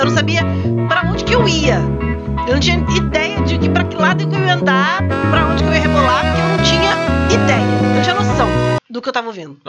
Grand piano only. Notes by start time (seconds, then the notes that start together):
Already playing: C#3 F#3 A#3 E4
1.13 C#3 F#3 A#3 E4 C#5
1.38 C#3 G#3 B3 D#4 E5
1.45 E4
3.11 C#3 G#3 B3 E4
3.36 C#3 G#3 B3 E4
3.60 C#3 F#3 A#3 D#4
3.68 E4
4.85 C#5
4.98 D#5
5.09 C#3 F#3 A#3 E4 E5
5.33 C#3 F#3 A#3 E4
5.59 B2 E3 G#3 D4
5.65 D#4
6.57 B2 E3 G#3 C#4
6.81 B2 E3 G#3 C#4
7.06 B2 E3 G#3 C#4
7.31 B2 F#3 G#3 D#4
8.29 B2 F#3 G#3 D4
8.37 D#4